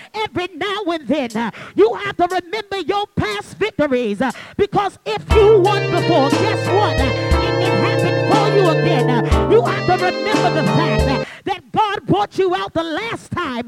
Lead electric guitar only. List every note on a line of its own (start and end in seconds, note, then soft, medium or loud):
5.67 5.98 G4 medium
6.02 6.32 A#4 medium
6.34 6.65 C5 medium
6.70 7.00 D#5 medium
7.02 8.96 C5 medium
9.68 9.99 G4 medium
10.00 10.32 C5 medium
10.35 10.66 C5 medium
10.68 10.99 D#5 medium
11.00 11.23 C5 medium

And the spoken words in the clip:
Every now and then you have to remember your past victories because if you won before, guess what? it can happen for you again. you have to remember the fact that God God brought you out the last time